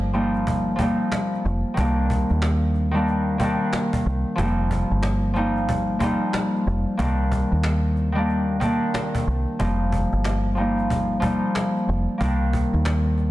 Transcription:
Already playing: G1 F3 G3 A#3 C4 D#4
0.13 F3 G3 A#3 C4 D#4, cajon slap
0.35 cajon slap
0.47 cajon bass
0.76 F3 G3 C4 D#4, cajon bass
0.82 A#3
1.12 cajon slap
1.34 cajon slap
1.45 F1, cajon slap
1.74 C2 D#3 G3 C4 D4, cajon bass
1.80 A#3
2.10 cajon bass
2.30 D#2, cajon slap
2.42 cajon slap
2.74 cajon slap
2.91 D#3 G3 C4 D4
2.96 A#3, cajon slap
3.08 cajon slap
3.38 D#3 G3 A#3 C4, cajon bass
3.43 D4
3.73 cajon slap
3.93 cajon bass
4.06 C2, cajon slap
4.35 F1 F3 G3 C4 D#4, cajon bass
4.41 A#3
4.71 cajon bass
4.90 G1, cajon slap
5.03 cajon slap
5.33 F3 G3 C4 D#4, cajon slap
5.38 A#3
5.56 cajon slap
5.69 cajon bass
5.99 F3 G3 A#3 C4 D#4, cajon bass
6.33 cajon slap
6.55 cajon slap
6.67 F1, cajon slap
6.97 C2 D#3 G3 A#3 C4 D4, cajon bass
7.32 cajon bass
7.52 D#2
7.63 cajon slap
7.96 cajon slap
8.12 D#3 G3 C4 D4
8.18 A#3
8.30 cajon slap
8.60 D#3 G3 A#3 C4 D4, cajon bass
8.94 cajon slap
9.15 cajon bass
9.28 C2, cajon slap
9.59 F1 F3 G3 A#3 C4 D#4, cajon bass
9.92 cajon bass
10.12 G1, cajon slap
10.24 cajon slap
10.55 F3 G3 C4 D#4, cajon slap
10.60 A#3
10.78 cajon slap
10.90 cajon bass
11.20 F3 G3 C4 D#4, cajon bass
11.24 A#3
11.55 cajon slap
11.77 cajon slap
11.89 F1, cajon slap
12.18 C2 D#3 G3 A#3 C4, cajon bass
12.23 D4
12.53 cajon bass
12.73 D#2, cajon slap
12.85 cajon slap
13.18 cajon slap

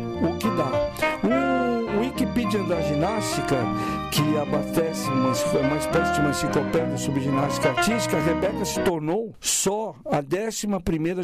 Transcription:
Already playing: A#3 D4 F4 D5 D6
0.14 F2 D4
0.43 A#1 A#3 C4 D4 F4
0.73 A#3 D4 F4
0.86 C2
1.01 C4 D#4
1.15 muted fingered electric bass stroke
1.29 D2 A#3 D4 F4 G4 C5 C6
1.86 D2 A#3 D4 F4
2.14 D#2 G3 A#3 D#4 D5 D6
2.44 A#1 F4
2.73 D#2 A#3 D4 D#4 G4
3.01 A#3 D#4 G4
3.17 A#1
3.30 C2 D#4 F4 F5
3.59 A#1 G3 A#3 D#4 G4 G5
3.87 D2 D#5 D#6
4.16 A#1 G3 A#3 D#4 F4 G4
4.45 C2 G3 C4 D4 D5 D6
4.53 D#4
4.74 G1 D#4
4.97 B3 B4
5.03 A#1 C4 D#4 F4 G4 C5
5.32 C4 D4 D#4 G4 D5
5.46 C2
5.60 D2 C4 D#4 D#5
5.89 D#2 G3 C4 D#4 F4 G4 F5
6.18 C5 C6
6.46 G#1 G3 B3 C4 D#4 G4
6.75 B1 F#3 B3 D#4 B4 B5
7.03 F#1 D#4
7.26 C4 C5
7.32 B1 B3 C#4 D#4 F4 F#4 C#5
7.61 B3 D#4 F#4 D#5
7.76 C#2 F4 F5
7.90 B1 D#4 D#5
8.18 D#2 F#3 B3 D#4 F#4
8.48 C#2 A#4 A#5
8.75 F#1 F#3 B3 D#4 F#4

